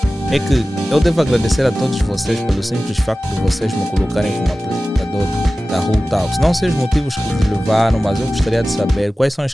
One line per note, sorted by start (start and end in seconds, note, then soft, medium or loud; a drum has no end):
0.00 0.29 G1 medium
0.00 0.74 F3 medium
0.00 0.74 G3 medium
0.00 0.74 A#3 medium
0.00 0.75 D4 medium
0.00 1.99 G5 medium
0.00 kick loud
0.04 0.75 G4 loud
0.28 0.82 G2 medium
0.28 open hi-hat loud
0.52 kick loud
0.52 snare loud
0.76 1.72 F3 medium
0.76 1.72 G3 medium
0.76 1.73 A#3 medium
0.76 1.73 D4 medium
0.76 1.73 G4 loud
0.76 open hi-hat loud
1.02 kick loud
1.02 snare medium
1.26 1.34 D2 medium
1.26 open hi-hat loud
1.39 1.47 F1 medium
1.39 open hi-hat medium
1.51 kick loud
1.51 snare loud
1.64 1.71 G2 medium
1.75 1.95 F3 medium
1.75 1.95 G3 medium
1.75 1.95 A#3 medium
1.75 1.95 D4 medium
1.75 1.95 G4 loud
1.75 open hi-hat loud
1.99 2.27 A#1 medium
1.99 2.13 F3 medium
1.99 2.13 A#3 medium
1.99 2.13 C4 medium
1.99 2.13 D4 medium
1.99 2.13 G#4 loud
1.99 9.02 G5 medium
1.99 kick loud
1.99 closed hi-hat medium
2.14 closed hi-hat soft
2.25 2.79 A#2 medium
2.25 open hi-hat loud
2.38 closed hi-hat medium
2.49 kick loud
2.49 snare loud
2.49 closed hi-hat medium
2.63 closed hi-hat soft
2.74 2.87 F3 medium
2.74 2.87 A#3 medium
2.74 2.87 C4 medium
2.74 2.87 D4 medium
2.74 2.87 G#4 loud
2.74 open hi-hat medium
2.88 closed hi-hat medium
2.98 kick loud
2.98 snare medium
2.98 closed hi-hat medium
3.23 3.31 F1 medium
3.23 open hi-hat loud
3.36 3.44 G#1 medium
3.36 3.70 F3 medium
3.36 3.70 A#3 medium
3.36 3.70 C4 medium
3.36 3.70 D4 medium
3.36 3.70 A#4 medium
3.36 closed hi-hat medium
3.48 kick loud
3.48 snare loud
3.48 closed hi-hat medium
3.61 3.68 A#2 medium
3.61 closed hi-hat soft
3.72 3.85 F3 medium
3.72 3.85 A#3 medium
3.72 3.85 C4 medium
3.72 3.85 D4 medium
3.72 3.86 G#4 medium
3.72 open hi-hat loud
3.86 closed hi-hat medium
3.96 4.23 A#1 medium
3.96 4.68 F3 medium
3.96 4.68 A#3 medium
3.96 4.68 C4 medium
3.96 4.68 D4 medium
3.96 4.68 G#4 loud
3.96 kick loud
3.96 closed hi-hat medium
4.10 closed hi-hat medium
4.21 4.76 A#2 medium
4.21 open hi-hat loud
4.35 closed hi-hat medium
4.46 kick loud
4.46 snare loud
4.46 closed hi-hat medium
4.59 closed hi-hat medium
4.70 5.66 F3 medium
4.70 5.66 A#3 medium
4.70 5.66 C4 medium
4.70 5.67 D4 medium
4.70 5.67 G#4 loud
4.70 open hi-hat medium
4.84 closed hi-hat medium
4.96 kick loud
4.96 snare medium
4.96 closed hi-hat medium
5.20 5.28 F1 medium
5.20 open hi-hat loud
5.32 5.40 G#1 loud
5.32 open hi-hat medium
5.45 kick loud
5.45 snare loud
5.45 closed hi-hat medium
5.58 5.65 A#2 medium
5.58 closed hi-hat soft
5.69 5.89 F3 medium
5.69 5.89 A#3 medium
5.69 5.89 C4 medium
5.69 5.89 D4 medium
5.69 5.89 G#4 loud
5.69 open hi-hat loud
5.82 closed hi-hat medium
5.93 6.20 D#2 medium
5.93 6.06 F3 medium
5.93 6.06 A#3 medium
5.93 6.06 C4 medium
5.93 6.07 D#4 medium
5.93 6.07 G4 loud
5.93 kick loud
5.93 closed hi-hat medium
6.07 closed hi-hat medium
6.18 6.73 A#1 medium
6.18 open hi-hat medium
6.32 closed hi-hat medium
6.42 kick loud
6.42 snare loud
6.42 closed hi-hat medium
6.56 closed hi-hat medium
6.67 6.80 F3 medium
6.67 6.80 A#3 medium
6.67 6.80 C4 medium
6.67 6.80 D#4 medium
6.67 6.81 G4 loud
6.67 open hi-hat medium
6.81 closed hi-hat medium
6.91 kick loud
6.91 snare medium
6.91 closed hi-hat medium
7.17 7.25 A#1 medium
7.17 open hi-hat loud
7.29 7.37 C2 loud
7.29 7.63 F3 medium
7.29 7.63 A#3 medium
7.29 7.63 C4 medium
7.29 7.63 D#4 medium
7.29 7.63 A#4 medium
7.29 closed hi-hat medium
7.42 kick loud
7.42 snare loud
7.42 closed hi-hat medium
7.54 7.62 A#1 medium
7.54 closed hi-hat soft
7.65 7.78 F3 medium
7.65 7.79 A#3 medium
7.65 7.79 C4 medium
7.65 7.79 D#4 medium
7.65 7.79 G4 medium
7.65 open hi-hat medium
7.79 closed hi-hat medium
7.89 8.17 D#2 medium
7.89 8.61 F3 medium
7.89 8.61 A#3 medium
7.89 8.61 C4 medium
7.89 8.61 D#4 medium
7.89 8.62 G4 loud
7.89 kick loud
7.89 closed hi-hat medium
8.03 closed hi-hat soft
8.15 8.70 A#1 medium
8.15 open hi-hat loud
8.28 closed hi-hat medium
8.39 kick medium
8.39 snare loud
8.39 closed hi-hat medium
8.53 closed hi-hat soft
8.63 9.02 F3 medium
8.63 9.02 A#3 medium
8.63 9.02 C4 medium
8.63 9.02 D#4 medium
8.63 9.02 G4 loud
8.63 open hi-hat medium
8.77 closed hi-hat medium
8.89 kick loud
8.89 snare medium
8.89 closed hi-hat medium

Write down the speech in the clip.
é que eu devo agradecer a todos vocês pelo simples facto de vocês me colocarem como apresentador da Whole Talks. Não sei os motivos que vos levaram, mas eu gostaria de saber quais são os